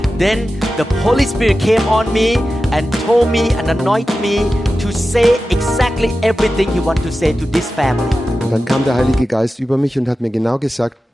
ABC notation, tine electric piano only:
X:1
M:4/4
L:1/16
Q:1/4=104
K:Bbmix
V:1 name="Tine electric piano"
[B,DFG]4 z3 [A,B,DFG]3 z2 [B,DFG] z [B,DFG] z | [B,DEG]4- [B,DEG] z2 [B,DEG]3 z2 [B,DEG] z [B,EGA]2- | [B,EGA]4 z3 [B,EGB]3 z2 [B,EGB] z [CEFA]2- | [CEFA]4 z3 [CEFG]3 z2 [CEFA] z [B,DFG]2 |]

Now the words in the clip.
then the Holy Spirit came on me and told me and anointed me to say exactly everything He want to say to this family Und dann kam der Heilige Geist über mich und hat mir genau gesagt,